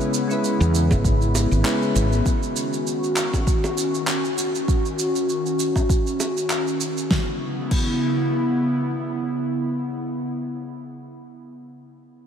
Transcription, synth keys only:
Already playing: G#3 C#4 E4 B4
0.28 G#3 C#4 E4
0.33 B4
1.64 G#3 C#4 E4 B4

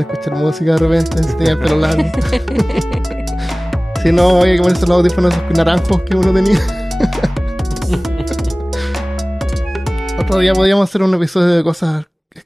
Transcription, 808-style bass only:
0.77 C#2
1.11 C#2
2.14 C#2
2.59 A1
2.93 A1
3.73 A2
3.96 A1
4.41 C#2
4.64 C#3
4.75 C#2
5.77 C#2
6.23 F#1
6.57 F#1
7.37 F#1
7.59 F#1
7.82 C#2
8.05 C#2
8.39 C#2
9.41 C#2
9.86 A1
10.21 A1

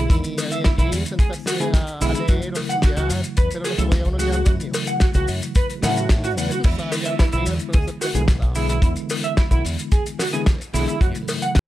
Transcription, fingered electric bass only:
0.10 E2
0.78 B1
0.92 E2
2.01 B1
2.29 F#2
2.97 C#2
3.10 F#2
3.38 E2
3.78 C#2
4.47 F#2
5.15 C#2
5.28 F#2
5.83 A2
6.37 E2
6.64 E2
7.33 B1
7.46 E2
7.74 D2
8.15 B1
8.82 E2
9.51 B1
9.65 E2
10.74 B1
11.01 F#2

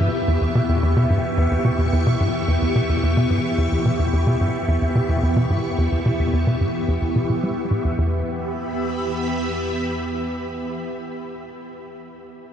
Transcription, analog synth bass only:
0.00 G2
0.28 E2
0.41 E2
0.55 B2
0.69 E2
0.83 E2
0.96 B2
1.10 G2
1.38 E2
1.51 E2
1.65 B2
1.79 E2
1.93 E2
2.07 B2
2.20 G2
2.48 E2
2.62 E2
2.76 B2
2.89 E2
3.03 E2
3.17 B2
3.30 G2
3.58 E2
3.72 E2
3.85 B2
3.99 E2
4.13 E2
4.27 B2
4.41 G2
4.68 E2
4.82 E2
4.95 B2
5.09 E2
5.23 E2
5.36 B2
5.50 G2
5.78 E2
5.92 E2
6.06 B2
6.19 E2
6.33 E2
6.47 B2
6.61 G2
6.88 E2
7.02 E2
7.16 B2
7.30 B2
7.44 G3
7.71 A2
7.85 E2
7.98 E2

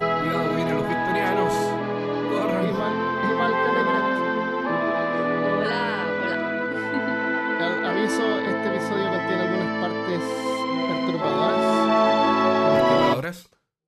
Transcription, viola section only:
Already playing: G#3 B3
0.86 B3
1.34 E4
1.81 G#3 D4
2.27 B3
2.75 A3 C4
3.23 C4
3.72 G3 C4
4.19 A3
4.67 B3 E4
5.16 D4
5.67 D4
6.20 E4
6.74 C4 E4
11.20 C#4 E4

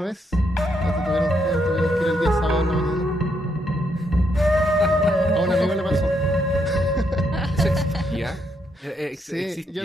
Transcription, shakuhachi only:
0.57 D#5
0.65 F#5
0.73 D#5
0.82 F#5
0.89 D#5
0.97 F#5
1.05 D#5
1.30 C#5
1.53 B4
2.26 G#4
2.49 F#4
4.36 D#5
5.02 C#5
5.68 D#5
5.72 C#5
7.58 C#5

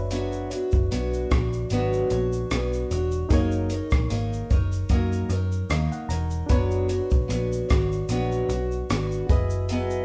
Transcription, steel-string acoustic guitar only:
Already playing: D4 F#4 C#5
0.11 F#3 B3 D4 F#4 C#5
0.50 D4 F#4 C#5
0.91 B3 D4 F#4 C#5
1.30 D4 F#4 C#5
1.71 F#3 B3 D4 F#4 C#5
2.12 D4 F#4 C#5
2.51 B3 D4 F#4 C#5
2.91 D4 F#4 C#5
3.31 F#3 A#3 D#4 A#4 C#5
3.71 D#4 A#4 C#5
4.10 A#3 D#4 A#4 C#5
4.50 D#4 A#4 C#5
4.91 F#3 A#3 D#4 A#4 C#5
5.31 D#4 A#4 C#5
5.70 A#3 D#4 A#4 C#5
6.10 D#4 A#4 C#5
6.50 F#3 B3 D4 F#4 C#5
6.88 D4 F#4 C#5
7.28 B3 D4 F#4 C#5
7.69 D4 F#4 C#5
8.10 F#3 B3 D4 F#4 C#5
8.49 D4 F#4 C#5
8.90 B3 D4 F#4 C#5
9.30 E4 G#4 D#5
9.70 F#3 B3 E4 G#4 D#5

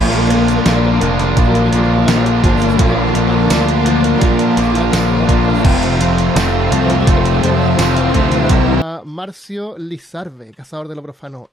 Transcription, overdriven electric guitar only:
Already playing: A#2 D3 A#3 D4
0.00 F4
0.30 A#3 D4 F4
0.65 D3 A#3 D4 F4
1.00 A#3 D4 F4
1.36 A#2 D3 A#3 D4 F4
1.71 A#3 D4 F4
2.07 D3 A#3 D4 F4
2.42 A#3 D4 F4
2.78 A#2 D3 A#3 D4 F4
3.14 A#3 D4 F4
3.50 D3 A#3 D4 F4
3.85 A#3 D4 F4
4.20 A#2 D3 A#3 D4 F4
4.56 A#3 D4 F4
4.92 D3 A#3 D4 F4
5.28 A#3 D4 F4
5.64 F2 C3 F3 A3 C4 F4
5.99 F3 A3 C4 F4
6.35 F3 A3 C4 F4
6.71 F3 A3 C4 F4
7.07 F2 C3 F3 A3 C4 F4
7.43 F3 A3 C4 F4
7.79 F3 A3 C4 F4
8.14 A3 C4 F4
8.18 F3
8.49 C3 G3 A#3 E4 G4

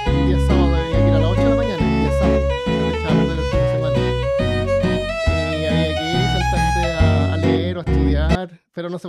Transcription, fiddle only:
0.05 B4
0.34 B4
0.49 G#4
0.76 B4
0.92 C#5
1.20 B4
1.35 C#5
1.63 B4
1.78 A4
2.07 C#5
2.50 B4
2.93 A4
3.08 B4
3.36 B4
3.51 C#5
3.80 C#5
3.95 B4
4.23 C#5
4.38 D#5
4.66 C#5
4.82 D#5
5.09 E5
5.53 D#5
5.97 F#5
6.40 G#5
6.55 G#5
6.83 E5
8.29 E5

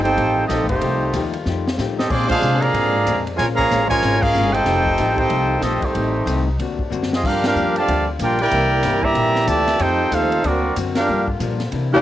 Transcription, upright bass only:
Already playing: G1
0.17 A1
0.49 A#1
0.61 A1
0.71 F1
0.82 C2
1.13 D#2
1.46 F2
1.78 A2
2.10 A#2
2.41 C3
2.73 G#2
3.06 F2
3.39 A#1
3.71 A1
4.02 G#1
4.35 G1
4.66 F1
4.98 A1
5.30 C2
5.61 A#1
5.82 muted upright bass stroke
5.95 A1
6.26 C2
6.58 D2
6.91 F#2
7.24 G2
7.55 F2
7.88 D2
8.19 A#1
8.51 C2
8.83 G1
9.15 A#1
9.47 D2
9.80 F2
10.11 D#2
10.44 D2
10.76 F#2
11.09 G2
11.40 A#2
11.72 C3

